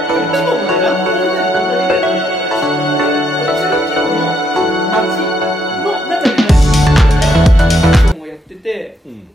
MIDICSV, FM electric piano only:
0, 0, Header, 1, 2, 480
1, 0, Start_track
1, 0, Key_signature, 3, "minor"
1, 0, Tempo, 483871
1, 682, Time_signature, 4, 2, 24, 8
1, 8052, End_track
2, 0, Start_track
2, 0, Title_t, "FM electric piano"
2, 0, Program_c, 0, 5
2, 91, Note_on_c, 0, 52, 89
2, 91, Note_on_c, 0, 62, 82
2, 91, Note_on_c, 0, 71, 80
2, 92, Note_on_c, 0, 69, 83
2, 92, Note_on_c, 0, 78, 93
2, 429, Note_off_c, 0, 52, 0
2, 429, Note_off_c, 0, 62, 0
2, 429, Note_off_c, 0, 69, 0
2, 429, Note_off_c, 0, 71, 0
2, 429, Note_off_c, 0, 78, 0
2, 683, Note_on_c, 0, 54, 90
2, 683, Note_on_c, 0, 64, 80
2, 683, Note_on_c, 0, 69, 79
2, 683, Note_on_c, 0, 73, 76
2, 683, Note_on_c, 0, 78, 98
2, 1020, Note_off_c, 0, 54, 0
2, 1020, Note_off_c, 0, 64, 0
2, 1020, Note_off_c, 0, 69, 0
2, 1020, Note_off_c, 0, 73, 0
2, 1020, Note_off_c, 0, 78, 0
2, 1051, Note_on_c, 0, 64, 76
2, 1051, Note_on_c, 0, 73, 74
2, 1051, Note_on_c, 0, 78, 88
2, 1052, Note_on_c, 0, 54, 80
2, 1052, Note_on_c, 0, 69, 73
2, 1500, Note_off_c, 0, 54, 0
2, 1500, Note_off_c, 0, 64, 0
2, 1500, Note_off_c, 0, 69, 0
2, 1500, Note_off_c, 0, 73, 0
2, 1500, Note_off_c, 0, 78, 0
2, 1530, Note_on_c, 0, 54, 71
2, 1530, Note_on_c, 0, 69, 65
2, 1530, Note_on_c, 0, 78, 83
2, 1531, Note_on_c, 0, 64, 61
2, 1531, Note_on_c, 0, 73, 64
2, 1855, Note_off_c, 0, 54, 0
2, 1855, Note_off_c, 0, 64, 0
2, 1855, Note_off_c, 0, 69, 0
2, 1855, Note_off_c, 0, 73, 0
2, 1855, Note_off_c, 0, 78, 0
2, 1882, Note_on_c, 0, 54, 95
2, 1882, Note_on_c, 0, 64, 79
2, 1882, Note_on_c, 0, 69, 84
2, 1882, Note_on_c, 0, 73, 83
2, 1882, Note_on_c, 0, 78, 95
2, 1979, Note_off_c, 0, 64, 0
2, 1979, Note_off_c, 0, 69, 0
2, 1979, Note_off_c, 0, 78, 0
2, 1980, Note_off_c, 0, 54, 0
2, 1980, Note_off_c, 0, 73, 0
2, 2010, Note_on_c, 0, 64, 70
2, 2011, Note_on_c, 0, 54, 81
2, 2011, Note_on_c, 0, 69, 74
2, 2011, Note_on_c, 0, 73, 71
2, 2011, Note_on_c, 0, 78, 88
2, 2137, Note_off_c, 0, 54, 0
2, 2137, Note_off_c, 0, 64, 0
2, 2137, Note_off_c, 0, 69, 0
2, 2137, Note_off_c, 0, 73, 0
2, 2137, Note_off_c, 0, 78, 0
2, 2490, Note_on_c, 0, 64, 85
2, 2490, Note_on_c, 0, 69, 75
2, 2490, Note_on_c, 0, 73, 81
2, 2490, Note_on_c, 0, 81, 93
2, 2575, Note_off_c, 0, 64, 0
2, 2575, Note_off_c, 0, 69, 0
2, 2575, Note_off_c, 0, 73, 0
2, 2575, Note_off_c, 0, 81, 0
2, 2601, Note_on_c, 0, 50, 87
2, 2601, Note_on_c, 0, 62, 79
2, 2601, Note_on_c, 0, 69, 78
2, 2601, Note_on_c, 0, 73, 80
2, 2601, Note_on_c, 0, 78, 91
2, 2939, Note_off_c, 0, 50, 0
2, 2939, Note_off_c, 0, 62, 0
2, 2939, Note_off_c, 0, 69, 0
2, 2939, Note_off_c, 0, 73, 0
2, 2939, Note_off_c, 0, 78, 0
2, 2969, Note_on_c, 0, 62, 76
2, 2969, Note_on_c, 0, 69, 77
2, 2969, Note_on_c, 0, 73, 77
2, 2970, Note_on_c, 0, 50, 86
2, 2970, Note_on_c, 0, 81, 90
2, 3419, Note_off_c, 0, 50, 0
2, 3419, Note_off_c, 0, 62, 0
2, 3419, Note_off_c, 0, 69, 0
2, 3419, Note_off_c, 0, 73, 0
2, 3419, Note_off_c, 0, 81, 0
2, 3449, Note_on_c, 0, 52, 79
2, 3449, Note_on_c, 0, 62, 71
2, 3450, Note_on_c, 0, 69, 68
2, 3450, Note_on_c, 0, 71, 72
2, 3450, Note_on_c, 0, 76, 86
2, 3659, Note_off_c, 0, 52, 0
2, 3659, Note_off_c, 0, 62, 0
2, 3659, Note_off_c, 0, 69, 0
2, 3659, Note_off_c, 0, 71, 0
2, 3659, Note_off_c, 0, 76, 0
2, 3690, Note_on_c, 0, 52, 94
2, 3690, Note_on_c, 0, 62, 85
2, 3690, Note_on_c, 0, 71, 84
2, 3690, Note_on_c, 0, 78, 103
2, 3691, Note_on_c, 0, 69, 83
2, 3817, Note_off_c, 0, 52, 0
2, 3817, Note_off_c, 0, 62, 0
2, 3817, Note_off_c, 0, 69, 0
2, 3817, Note_off_c, 0, 71, 0
2, 3817, Note_off_c, 0, 78, 0
2, 3930, Note_on_c, 0, 62, 80
2, 3930, Note_on_c, 0, 78, 95
2, 3931, Note_on_c, 0, 52, 90
2, 3931, Note_on_c, 0, 69, 80
2, 3931, Note_on_c, 0, 71, 83
2, 4268, Note_off_c, 0, 62, 0
2, 4268, Note_off_c, 0, 78, 0
2, 4269, Note_off_c, 0, 52, 0
2, 4269, Note_off_c, 0, 69, 0
2, 4269, Note_off_c, 0, 71, 0
2, 4522, Note_on_c, 0, 54, 89
2, 4522, Note_on_c, 0, 69, 80
2, 4522, Note_on_c, 0, 73, 75
2, 4522, Note_on_c, 0, 78, 100
2, 4523, Note_on_c, 0, 64, 84
2, 4859, Note_off_c, 0, 73, 0
2, 4859, Note_off_c, 0, 78, 0
2, 4860, Note_off_c, 0, 54, 0
2, 4860, Note_off_c, 0, 64, 0
2, 4860, Note_off_c, 0, 69, 0
2, 4891, Note_on_c, 0, 54, 85
2, 4891, Note_on_c, 0, 64, 76
2, 4891, Note_on_c, 0, 69, 78
2, 4891, Note_on_c, 0, 73, 76
2, 4891, Note_on_c, 0, 78, 88
2, 5340, Note_off_c, 0, 54, 0
2, 5340, Note_off_c, 0, 64, 0
2, 5340, Note_off_c, 0, 69, 0
2, 5340, Note_off_c, 0, 73, 0
2, 5340, Note_off_c, 0, 78, 0
2, 5370, Note_on_c, 0, 69, 66
2, 5371, Note_on_c, 0, 54, 72
2, 5371, Note_on_c, 0, 64, 68
2, 5371, Note_on_c, 0, 73, 64
2, 5371, Note_on_c, 0, 78, 80
2, 5482, Note_off_c, 0, 54, 0
2, 5482, Note_off_c, 0, 64, 0
2, 5482, Note_off_c, 0, 69, 0
2, 5482, Note_off_c, 0, 73, 0
2, 5482, Note_off_c, 0, 78, 0
2, 6442, Note_on_c, 0, 50, 90
2, 6442, Note_on_c, 0, 62, 82
2, 6442, Note_on_c, 0, 69, 78
2, 6442, Note_on_c, 0, 73, 86
2, 6442, Note_on_c, 0, 78, 96
2, 6779, Note_off_c, 0, 50, 0
2, 6779, Note_off_c, 0, 62, 0
2, 6779, Note_off_c, 0, 69, 0
2, 6779, Note_off_c, 0, 73, 0
2, 6779, Note_off_c, 0, 78, 0
2, 6810, Note_on_c, 0, 50, 90
2, 6810, Note_on_c, 0, 62, 80
2, 6810, Note_on_c, 0, 69, 77
2, 6810, Note_on_c, 0, 73, 86
2, 6810, Note_on_c, 0, 81, 95
2, 7259, Note_off_c, 0, 50, 0
2, 7259, Note_off_c, 0, 62, 0
2, 7259, Note_off_c, 0, 69, 0
2, 7259, Note_off_c, 0, 73, 0
2, 7259, Note_off_c, 0, 81, 0
2, 7290, Note_on_c, 0, 52, 83
2, 7290, Note_on_c, 0, 62, 81
2, 7290, Note_on_c, 0, 69, 78
2, 7290, Note_on_c, 0, 71, 78
2, 7290, Note_on_c, 0, 76, 93
2, 7499, Note_off_c, 0, 52, 0
2, 7499, Note_off_c, 0, 62, 0
2, 7499, Note_off_c, 0, 69, 0
2, 7499, Note_off_c, 0, 71, 0
2, 7499, Note_off_c, 0, 76, 0
2, 7530, Note_on_c, 0, 52, 97
2, 7530, Note_on_c, 0, 71, 94
2, 7530, Note_on_c, 0, 78, 108
2, 7531, Note_on_c, 0, 62, 94
2, 7531, Note_on_c, 0, 69, 90
2, 7657, Note_off_c, 0, 52, 0
2, 7657, Note_off_c, 0, 62, 0
2, 7657, Note_off_c, 0, 69, 0
2, 7657, Note_off_c, 0, 71, 0
2, 7657, Note_off_c, 0, 78, 0
2, 7771, Note_on_c, 0, 52, 94
2, 7771, Note_on_c, 0, 62, 87
2, 7771, Note_on_c, 0, 69, 92
2, 7771, Note_on_c, 0, 71, 92
2, 7771, Note_on_c, 0, 78, 105
2, 8052, Note_off_c, 0, 52, 0
2, 8052, Note_off_c, 0, 62, 0
2, 8052, Note_off_c, 0, 69, 0
2, 8052, Note_off_c, 0, 71, 0
2, 8052, Note_off_c, 0, 78, 0
2, 8052, End_track
0, 0, End_of_file